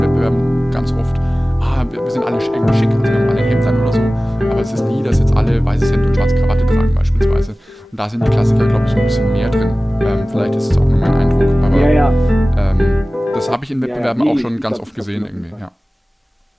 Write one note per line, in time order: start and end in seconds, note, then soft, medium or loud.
0.00 1.80 E1 loud
0.00 2.62 E3 medium
0.00 2.63 B3 medium
0.00 2.64 D4 medium
0.00 1.96 G4 medium
1.97 2.17 G4 medium
1.97 2.17 B4 medium
2.17 2.31 A4 medium
2.31 2.52 E4 medium
2.31 2.52 G4 medium
2.53 2.87 E4 medium
2.63 4.71 A2 medium
2.63 4.72 A3 medium
2.67 4.59 A1 loud
2.67 4.73 C3 medium
2.67 4.74 G4 medium
3.04 3.36 G3 medium
3.04 3.35 G4 medium
3.38 3.91 B3 medium
3.38 3.90 B4 medium
3.93 4.07 A3 medium
3.93 4.06 A4 medium
4.41 4.61 G3 medium
4.41 4.60 G4 medium
4.75 5.46 A2 medium
4.75 5.46 A3 medium
4.75 5.47 C4 medium
4.75 5.48 G4 medium
5.12 5.41 F1 loud
5.47 7.38 E1 loud
5.82 6.14 G3 medium
5.82 6.13 G4 medium
6.17 6.70 B3 medium
6.17 6.69 B4 medium
6.70 6.85 A3 medium
6.70 6.84 A4 medium
7.21 7.40 G3 medium
7.21 7.40 G4 medium
8.21 10.29 A2 medium
8.21 10.30 A3 medium
8.25 10.17 A1 loud
8.25 10.31 C3 medium
8.25 10.32 G4 medium
8.60 8.93 G3 medium
8.60 8.92 G4 medium
8.97 9.49 B3 medium
8.97 9.49 B4 medium
9.53 9.66 A3 medium
9.53 9.65 A4 medium
10.01 10.20 G3 medium
10.01 10.19 G4 medium
10.33 11.04 A2 medium
10.33 11.05 A3 medium
10.33 11.05 C4 medium
10.33 11.06 G4 medium
10.70 11.00 F1 loud
11.02 12.96 E1 loud
11.02 13.55 E3 medium
11.02 13.55 B3 medium
11.06 13.55 D4 medium
11.06 13.12 G4 medium
11.41 11.72 G3 medium
11.41 11.72 G4 medium
11.74 12.27 B3 medium
11.74 12.27 B4 medium
12.29 12.43 A3 medium
12.29 12.42 A4 medium
12.80 12.99 G3 medium
12.80 12.98 G4 medium
13.13 13.34 G4 medium
13.13 13.33 B4 medium
13.33 13.48 A4 medium
13.48 13.55 E4 medium
13.48 13.55 G4 medium